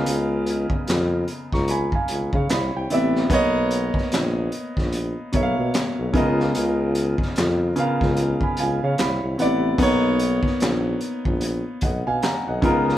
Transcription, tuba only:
X:1
M:4/4
L:1/16
Q:"Swing 16ths" 1/4=74
K:Blyd
V:1 name="Tuba" clef=bass
C,,3 E,, E,,2 z C,,2 z C,, C, =C,, C,, =A,,,2 | B,,,3 A,,, A,,,2 z A,,,2 z B,,, B,, z B,,, C,,2 | C,,3 E,, E,,2 z C,,2 z C,, C, =C,, C,, =A,,,2 | B,,,3 A,,, A,,,2 z A,,,2 z B,,, B,, z B,,, C,,2 |]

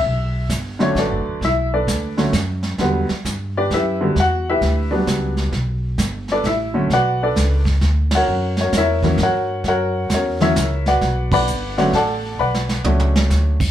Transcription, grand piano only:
X:1
M:3/4
L:1/8
Q:"Swing" 1/4=131
K:Bm
V:1 name="Grand piano"
e2 z [Cc] [DABd]2 | [Ee] [DABd]2 z3 | z3 [DGBd] [EGBe]2 | [Ff] [EGBe]2 z3 |
z3 [DABd] [Ee]2 | [FBdf] [DABd]2 z2 [F^Acf]- | [F^Acf] [CFAc] [EAce]2 [FAcf]2 | [F^Acf]2 [CFAc] [EAce]2 [FBdf]- |
[FBdf] [Bdfb]2 [FBdf] [Adfa]2 | [Bdfb]3 z3 |]
V:2 name="Grand piano" clef=bass
z3 [D,F,A,D]3 | z3 [D,F,A,C] z2 | [D,F,G,B,] z4 [D,F,G,B,] | z3 [F,G,B,D]3 |
z4 z [D,F,A,C] | z6 | z3 [E,F,^A,C] z2 | z3 [E,F,^A,C] z2 |
z3 [D,F,A,C] z2 | z2 [F,A,CD]3 z |]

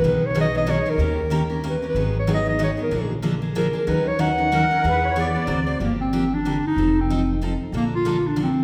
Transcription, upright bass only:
X:1
M:3/4
L:1/8
Q:"Swing" 1/4=187
K:Ebm
V:1 name="Upright bass" clef=bass
=B,,,6 | E,,6 | A,,,6 | B,,,6 |
E,,6 | =E,,4 =D,,2 | [K:Gm] G,,,6 | F,,,6 |
B,,,6 |]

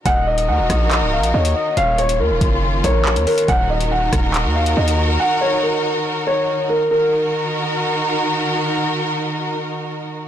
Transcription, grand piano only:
X:1
M:4/4
L:1/8
Q:1/4=140
K:Ebm
V:1 name="Grand piano"
g e g3 f e2 | f d B2 z d2 B | g e g3 f e2 | g d B2 z d2 B |
B6 z2 | z8 |]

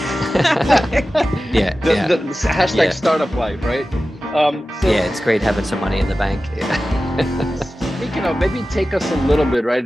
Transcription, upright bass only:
X:1
M:4/4
L:1/16
Q:1/4=100
K:Bbmix
V:1 name="Upright bass" clef=bass
C,,2 C,2 C,,2 z G,,2 z2 C,,2 z3 | E,, C,, C,,2 z3 E,,2 z E,, z4 z | B,,,2 z2 B,,,2 z G,,,3 D,,2 z B,,, F,,,2- | F,,,4 C,,3 A,,,3 D,,2 z F,,, C,,2 |]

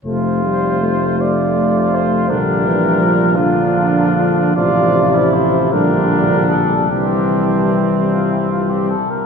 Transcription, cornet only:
X:1
M:6/8
L:1/16
Q:3/8=52
K:F
V:1 name="Cornet"
c6 d4 c2 | B6 F6 | d4 c2 B4 A2 | G4- G z F E F G A B |]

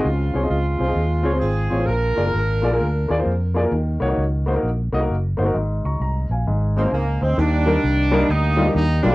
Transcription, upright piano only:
X:1
M:4/4
L:1/16
Q:"Swing" 1/4=131
K:Db
V:1 name="Upright piano"
z2 [CFAd] [CFAe] z2 [CFAc] [CFAe] z2 [CFAd] [CFAc] z2 [CFAd] [CFAc] | z2 [B,FA=d] [B,FAB] z2 [B,FAd] [B,FAB] z2 [B,FAd] [B,FAc] z2 [B,FAd] [B,FAB] | z2 [B,EGd] [B,EGd] z2 [B,EGc] [B,EGB] z2 [B,EGe] [B,EGB] z2 [B,EGc] [B,EGB] | z2 [bd']2 b2 [fa]4 [A,CEc] [A,CEc] [fa]2 [ce]2- |
[K:Eb] [ce]2 [G,B,DEB] z3 [G,B,DEB] z3 [G,B,DEF] [G,B,DEG] z2 [G,B,DEF] G, |]
V:2 name="Upright piano" clef=bass
D,6 z8 z2 | B,,6 z8 z2 | E,6 z8 z2 | A,,6 z2 A,,6 z2 |
[K:Eb] E,6 z8 z2 |]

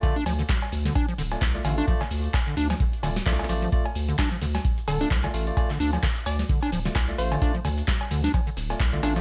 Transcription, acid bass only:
X:1
M:4/4
L:1/16
Q:"Swing 16ths" 1/4=130
K:Dm
V:1 name="Acid bass" clef=bass
D, D F, D, z3 D, D F, D, z3 D, D | F, D, z3 D, D F, D, z D, z F, z F, F, | z3 D, D F, D, z3 D, D F, D, z2 | z D, D F, D, z3 D, D F, D, z3 D, |
D F, D, z3 D, D F, D, z3 D, D F, |]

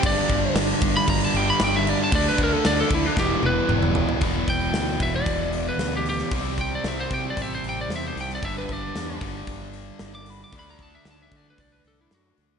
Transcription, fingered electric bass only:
X:1
M:4/4
L:1/8
Q:1/4=114
K:Em
V:1 name="Fingered electric bass" clef=bass
G,,, G,,, G,,, G,,, G,,, G,,, G,,,2 | D,, D,, D,, D,, E,,, E,,, E,,,2 | E,,, E,,, D,, E,,, E,,,2 D,,2 | C,,2 C,, C, A,,, A,,, E,, C,, |
G,,, G,,, E,, G,,, G,,,2 G,,,2 | D,,2 D,, D, C,, C,, F,, D,, |]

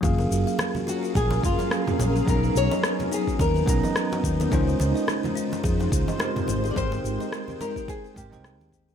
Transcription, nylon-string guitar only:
X:1
M:4/4
L:1/16
Q:"Swing 16ths" 1/4=107
K:F#
V:1 name="Nylon-string guitar"
z6 F2 G2 E4 z2 | A2 c4 G2 A6 z2 | z12 z3 z/2 =d/2 | ^B6 A2 G2 =G4 z2 |]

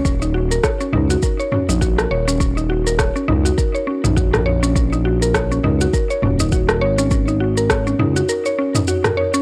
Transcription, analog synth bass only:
X:1
M:4/4
L:1/16
Q:"Swing 16ths" 1/4=102
K:Ebm
V:1 name="Analog synth bass" clef=bass
E,,,4 z2 D,,2 z3 B,,,3 E,,,2- | E,,,4- E,,, z D,,2 z3 B,,,4- B,,,- | B,,,6 D,,2 z2 E,,,4 A,,,2- | A,,,6 D,,2 z8 |]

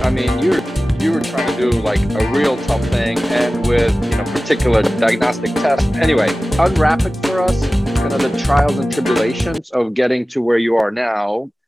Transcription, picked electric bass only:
X:1
M:4/4
L:1/16
Q:"Swing 16ths" 1/4=125
K:Gm
V:1 name="Picked electric bass" clef=bass
G, B,2 G, z4 G, B, F, z2 B, B, z | G, B,2 G, z4 G, B, F, z2 B, B, z | G, B,2 G, z4 G, B, F, z2 B, B, z | G, B,2 G, z B, z2 G, B, F, z3 B, z |
G, B,2 G, z B, z2 G, B, F, z3 B, z |]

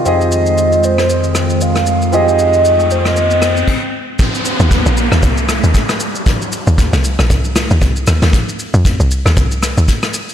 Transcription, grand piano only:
X:1
M:4/4
L:1/8
Q:"Swing 16ths" 1/4=116
K:Eb
V:1 name="Grand piano"
[F,CGAe]8 | [F,CGAe]6 z2 | z8 | z8 |
z8 |]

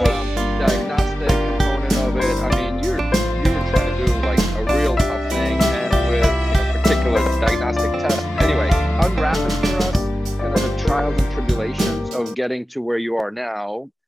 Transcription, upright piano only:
X:1
M:4/4
L:1/16
Q:1/4=97
K:Gdor
V:1 name="Upright piano"
[Gd]4 [Gd]4 [DB]6 [Ec]2 | [Fd]4 [Fc]4 [Fc]6 [Fd]2 | [Ge]4 [Ge]2 [Fd]2 [Ge]4 [Ge]2 [Ec]2 | [Fd]2 [Fd]4 [Ge]2 [Af]4 [DA]4 |
[Gd]3 [Fd] [Gc]2 [DB]6 [B,G]4 |]
V:2 name="Upright piano"
z2 [G,B,D]8- [G,B,D]2 [G,B,D]2 z2 | [F,A,C]2 z12 z2 | z2 [E,G,C]2 z8 [E,G,C]2 z2 | [F,A,D]2 z12 z2 |
[G,B,D]2 z12 z2 |]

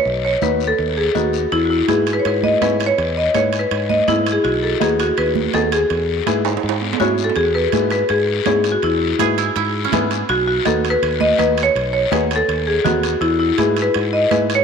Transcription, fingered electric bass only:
X:1
M:4/4
L:1/8
Q:1/4=164
K:E
V:1 name="Fingered electric bass" clef=bass
B,,,2 D,,2 D,,2 D,,2 | E,,2 G,,2 G,,2 G,,2 | E,,2 G,,2 G,,2 G,,2 | B,,,2 D,,2 D,,2 D,,2 |
E,,2 G,,2 G,,2 G,,2 | E,,2 G,,2 G,,2 G,,2 | E,,2 G,,2 G,,2 G,,2 | B,,,2 D,,2 D,,2 D,,2 |
B,,,2 D,,2 D,,2 D,,2 | E,,2 G,,2 G,,2 G,,2 |]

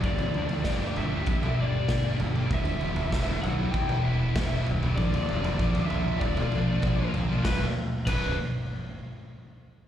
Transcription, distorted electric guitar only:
X:1
M:4/4
L:1/16
Q:1/4=97
K:Bm
V:1 name="Distorted electric guitar"
[G,,D,G,_B,DG]2 [G,B,DG]2 [G,,D,G,B,DG] [G,B,DG] [G,B,DG] [G,B,DG]2 [G,B,DG] [G,B,DG]2 [G,,D,G,B,DG] [G,B,DG]2 [G,B,DG] | [E,,B,,E,G,B,E]2 [E,G,B,E]2 [E,,B,,E,G,B,E] [E,G,B,E] [E,G,B,E] [E,G,B,E]2 [E,G,B,E] [E,G,B,E]2 [E,,B,,E,G,B,E] [E,G,B,E]2 [E,G,B,E] | [^A,,^E,^A,D^E]2 [E,A,DE]2 [A,,E,A,DE] [A,DE] [E,A,DE] [A,DE]2 [A,DE] [E,A,DE]2 [A,,E,A,DE] [A,DE]2 [A,DE] | [B,,,F,,B,,F,D] z3 [B,,,F,,B,,F,D]2 z8 z2 |]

